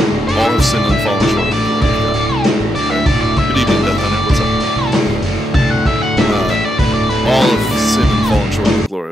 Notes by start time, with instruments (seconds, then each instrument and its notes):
Already playing: overdriven electric guitar D2, tonewheel organ D4 F#4 A4 D5
0.00 overdriven electric guitar B2
0.12 fingered electric bass D1
0.26 fingered electric bass F#1, overdriven electric guitar D2 A2, tonewheel organ D4 F#4 A4 D5, lead electric guitar D5, open hi-hat
0.44 lead electric guitar E5
0.58 fingered electric bass C2, overdriven electric guitar D2 A2, tonewheel organ D4 F#4 A4 D5, lead electric guitar D5, kick, open hi-hat
0.76 lead electric guitar D5
0.89 overdriven electric guitar D2 A2, tonewheel organ D4 F#4 A4 D5, lead electric guitar E5, kick, open hi-hat
1.08 lead electric guitar D5
1.20 fingered electric bass D1, overdriven electric guitar D2 B2, tonewheel organ D4 F#4 A4 D5, lead electric guitar D5, snare, open hi-hat
1.37 lead electric guitar E5
1.51 fingered electric bass A1, overdriven electric guitar D2 A2, tonewheel organ D4 F#4 A4 D5, lead electric guitar D5, open hi-hat
1.82 fingered electric bass D1, overdriven electric guitar D2 A2, tonewheel organ D4 F#4 A4 D5, lead electric guitar D5, kick, open hi-hat
2.12 overdriven electric guitar D2 A2, tonewheel organ D4 F#4 A4 D5, open hi-hat
2.29 fingered electric bass C2
2.43 overdriven electric guitar D2 B2, tonewheel organ D4 F#4 A4 D5, snare, open hi-hat
2.60 fingered electric bass A1
2.74 fingered electric bass D2, overdriven electric guitar D2 A2, tonewheel organ D4 F#4 A4 D5, lead electric guitar D5, open hi-hat
2.90 lead electric guitar E5
3.06 fingered electric bass D1, overdriven electric guitar D2 A2, tonewheel organ D4 F#4 A4 D5, lead electric guitar D5, kick, open hi-hat
3.21 lead electric guitar D5
3.37 overdriven electric guitar D2 A2, tonewheel organ D4 F#4 A4 D5, lead electric guitar E5, kick, open hi-hat
3.52 fingered electric bass F#1, lead electric guitar D5
3.67 overdriven electric guitar D2 B2, tonewheel organ D4 F#4 A4 D5, lead electric guitar D5, snare, open hi-hat
3.83 lead electric guitar E5
3.98 overdriven electric guitar D2 A2, tonewheel organ D4 F#4 A4 D5, lead electric guitar D5, open hi-hat
4.29 fingered electric bass D1, overdriven electric guitar D2 A2, tonewheel organ D4 F#4 A4 D5, lead electric guitar D5, kick, open hi-hat
4.60 overdriven electric guitar D2 A2, tonewheel organ D4 F#4 A4 D5, open hi-hat
4.76 fingered electric bass C2
4.92 overdriven electric guitar D2 B2, tonewheel organ D4 F#4 A4 D5, snare, open hi-hat
5.07 fingered electric bass D1
5.22 fingered electric bass F#1, overdriven electric guitar D2 A2, tonewheel organ D4 F#4 A4 D5, open hi-hat
5.54 fingered electric bass C2, overdriven electric guitar D2 A2, tonewheel organ D4 F#4 A4 D5, lead electric guitar A5, kick, open hi-hat
5.70 lead electric guitar F#5
5.85 overdriven electric guitar D2 A2, tonewheel organ D4 F#4 A4 D5, lead electric guitar E5, kick, open hi-hat
6.02 lead electric guitar F#5
6.16 fingered electric bass D1, overdriven electric guitar D2 B2, tonewheel organ D4 F#4 A4 D5, lead electric guitar E5, snare, open hi-hat
6.32 lead electric guitar D5
6.47 fingered electric bass A1, overdriven electric guitar D2 A2, tonewheel organ D4 F#4 A4 D5, lead electric guitar E5, open hi-hat
6.65 lead electric guitar D5
6.77 fingered electric bass D1, overdriven electric guitar D2, tonewheel organ D4 F#4 A4 D5, lead electric guitar B4, kick, open hi-hat
6.81 overdriven electric guitar A2
6.94 lead electric guitar D5
7.09 overdriven electric guitar D2 A2, tonewheel organ D4 F#4 A4 D5, lead electric guitar B4, open hi-hat
7.24 fingered electric bass C2, lead electric guitar A4
7.39 overdriven electric guitar D2 B2, tonewheel organ D4 F#4 A4 D5, lead electric guitar B4, snare, open hi-hat
7.56 fingered electric bass A1
7.71 fingered electric bass D2, overdriven electric guitar D2 A2, tonewheel organ D4 F#4 A4 C5, lead electric guitar D5, open hi-hat
8.02 fingered electric bass D1, overdriven electric guitar D2 A2, tonewheel organ D4 F#4 A4 D5, kick, open hi-hat
8.34 overdriven electric guitar D2 A2, tonewheel organ D4 F#4 A4 D5, kick, open hi-hat
8.51 fingered electric bass F#1
8.63 overdriven electric guitar D2 B2, tonewheel organ D4 F#4 A4 D5, snare, open hi-hat
8.82 fingered electric bass F#1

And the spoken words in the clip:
All have sinned and fallen short of the glory of God, right? Good evening, Death Hunter. What's up? Uh, all have sinned and fallen short of the glory